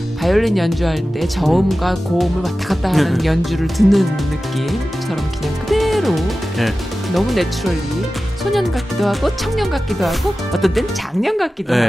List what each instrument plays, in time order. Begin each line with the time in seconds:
Already playing: fingered electric bass A#2, synth pluck D4 F4 A#4, soft synth lead D4, riser
0.10 clean electric guitar D4 F4 A#4
0.22 fingered electric bass F2, synth pluck D4 F4 A#4, muted clean electric guitar stroke, kick, snare, closed hi-hat
0.34 clean electric guitar D4 F4 A#4
0.47 fingered electric bass A#2, synth pluck D4 F4 A#4, clean electric guitar D4 F4 A#4, soft synth lead E4, closed hi-hat
0.59 muted clean electric guitar stroke
0.72 fingered electric bass A#1, synth pluck D4 F4 A#4, kick, snare, closed hi-hat
0.84 clean electric guitar D4 F4 A#4
0.96 fingered electric bass A#2, synth pluck D4 F4 A4, clean electric guitar D4 F4 A#4, soft synth lead F4, closed hi-hat
1.09 muted clean electric guitar stroke
1.21 fingered electric bass F1, synth pluck D4 F4 A#4, clean electric guitar D4 F4 A#4, kick, snare, closed hi-hat
1.34 muted clean electric guitar stroke
1.46 fingered electric bass G1, synth pluck A#3 G4 A4, soft synth lead G4, muted clean electric guitar stroke, closed hi-hat
1.59 clean electric guitar A#3 D4 A4
1.71 clean electric guitar A#3 D4 A4, soft synth lead E4, kick, snare, closed hi-hat
1.84 fingered electric bass G1
1.96 fingered electric bass G2, synth pluck A#3 G4 A#4, muted clean electric guitar stroke, open hi-hat
2.08 clean electric guitar A#3 D4 A4
2.20 fingered electric bass D2, synth pluck A#3 G4 A4, soft synth lead D4, kick, snare, closed hi-hat
2.33 clean electric guitar A#3 D4 A4
2.45 fingered electric bass G2, synth pluck A#3 G4 A4, clean electric guitar A#3 D4 A4, open hi-hat
2.58 muted clean electric guitar stroke
2.70 fingered electric bass G1, synth pluck A#3 G4 A4, kick, snare, closed hi-hat
2.82 muted clean electric guitar stroke
2.95 fingered electric bass G2, synth pluck A#3 G4 A4, open hi-hat
3.07 muted clean electric guitar stroke
3.20 fingered electric bass A#1, synth pluck A#3 G4 A4, kick, snare, closed hi-hat
3.32 muted clean electric guitar stroke
3.44 fingered electric bass C2, clean electric guitar G3 C4 E4, synth pluck C4 E4 G4, open hi-hat
3.57 muted clean electric guitar stroke
3.69 pipe organ E3 C4 G4, clean electric guitar G3 C4 E4, soft synth lead E4, kick, snare, closed hi-hat, shaker
3.82 fingered electric bass C2, shaker
3.94 fingered electric bass C3, synth pluck C4 E4 G4, soft synth lead D4, muted clean electric guitar stroke, snare, open hi-hat, shaker
4.06 clean electric guitar G3 C4 E4, shaker
4.19 fingered electric bass G1, synth pluck C4 E4 A#4, muted clean electric guitar stroke, kick, snare, closed hi-hat, shaker
4.31 clean electric guitar G3 C4 E4, shaker
4.43 fingered electric bass C3, clean electric guitar G3 C4 E4, synth pluck C4 E4 G4, soft synth lead E4, snare, open hi-hat, shaker
4.56 muted clean electric guitar stroke, shaker
4.68 fingered electric bass C2, synth pluck C4 E4 G4, muted clean electric guitar stroke, kick, snare, closed hi-hat, shaker
4.80 clean electric guitar G3 C4 E4, shaker
4.93 fingered electric bass C3, clean electric guitar G3 C4 E4, synth pluck C4 E4 G4, soft synth lead F4, snare, open hi-hat, shaker
5.05 soft synth lead E4, muted clean electric guitar stroke, shaker
5.18 fingered electric bass G1, clean electric guitar G3 C4 E4, synth pluck C4 E4 G4, kick, snare, closed hi-hat, shaker
5.30 muted clean electric guitar stroke, shaker
5.43 fingered electric bass F1, synth pluck C4 E4 G4, soft synth lead A4, muted clean electric guitar stroke, snare, open hi-hat, shaker
5.55 clean electric guitar G3 C4 E4, shaker
5.67 fingered electric bass G1, pipe organ A#2 A3 G4, synth pluck A#3 G4 A4, clean electric guitar A#3 D4 A4, soft synth lead G4, kick, snare, closed hi-hat, shaker
5.80 fingered electric bass G1, snare, shaker
5.92 fingered electric bass G2, synth pluck A#3 G4 A#4, muted clean electric guitar stroke, snare, open hi-hat, shaker
6.05 clean electric guitar A#3 D4 A4, snare, shaker
6.17 fingered electric bass D2, synth pluck A#3 G4 A4, muted clean electric guitar stroke, kick, snare, closed hi-hat, shaker
6.29 clean electric guitar A#3 D4 A4, snare, shaker
6.42 fingered electric bass G2, clean electric guitar A#3 D4 A4, synth pluck A#3 G4 A4, snare, open hi-hat, shaker
6.54 muted clean electric guitar stroke, snare, shaker
6.66 fingered electric bass G1, synth pluck A#3 G4 A4, muted clean electric guitar stroke, kick, snare, closed hi-hat, shaker
6.79 muted clean electric guitar stroke, snare, shaker
6.91 fingered electric bass G2, synth pluck A#3 G4 A4, snare, open hi-hat, shaker
7.04 muted clean electric guitar stroke, snare, shaker
7.16 fingered electric bass G1, synth pluck A#3 G4 C5, muted clean electric guitar stroke, snare, closed hi-hat, shaker
7.29 muted clean electric guitar stroke, snare, shaker
7.41 fingered electric bass A1, synth pluck A#3 G4 A4, clean electric guitar A#3 D4 A4, open hi-hat, shaker
7.53 muted clean electric guitar stroke, shaker
7.65 fingered electric bass A#1, pipe organ D3 A#3 F4, synth pluck A#3 D4 F4 A#4, digital synth lead A#4, kick, closed hi-hat, crash, impact, shaker
7.79 fingered electric bass A#1, shaker
7.90 fingered electric bass A#2, synth pluck A#3 D4 F4 A#4, open hi-hat, shaker
8.03 digital synth lead C5, shaker
8.15 fingered electric bass A#1, synth pluck A#3 D4 F4 A#4, kick, snare, clap, closed hi-hat, shaker
8.28 shaker
8.40 fingered electric bass A#2, synth pluck A#3 D4 F4 A#4, digital synth lead D5, open hi-hat, shaker
8.53 fingered electric bass A#2, shaker
8.65 fingered electric bass A#1, synth pluck A#3 D4 F4 A#4, kick, closed hi-hat, shaker
8.78 clap, shaker
8.90 fingered electric bass A#2, synth pluck A#3 D4 F4 A#4, digital synth lead D5, open hi-hat, shaker
9.02 shaker
9.14 fingered electric bass A#1, synth pluck A#3 D4 F4 A#4, digital synth lead C5, kick, snare, clap, closed hi-hat, shaker
9.27 shaker
9.40 fingered electric bass G1, pipe organ G3 A4, synth pluck A#3 D4 G4 A4, open hi-hat, shaker
9.52 shaker
9.64 digital synth lead A#4, kick, closed hi-hat, shaker
9.77 fingered electric bass G1, shaker
9.89 fingered electric bass G2, synth pluck A#3 D4 G4 A4, open hi-hat, shaker
10.02 digital synth lead C5, shaker
10.14 fingered electric bass G1, synth pluck A#3 D4 G4 A4, kick, snare, clap, closed hi-hat, shaker
10.27 shaker
10.39 fingered electric bass G2, synth pluck A#3 D4 G4 A4, digital synth lead D5, open hi-hat, shaker
10.51 fingered electric bass G2, shaker
10.63 fingered electric bass G1, synth pluck A#3 D4 G4 A4, kick, closed hi-hat, shaker
10.76 clap, shaker
10.88 fingered electric bass G2, synth pluck A#3 D4 G4 A4, digital synth lead A#4, open hi-hat, shaker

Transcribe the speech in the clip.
바이올린 연주할 때 저음과 고음을 왔다 갔다 하는 네. 연주를 듣는 느낌처럼 그냥 그대로 예. 너무 내추럴리 소년 같기도 하고 청년 같기도 하고 어떤 때는 장년 같기도 네.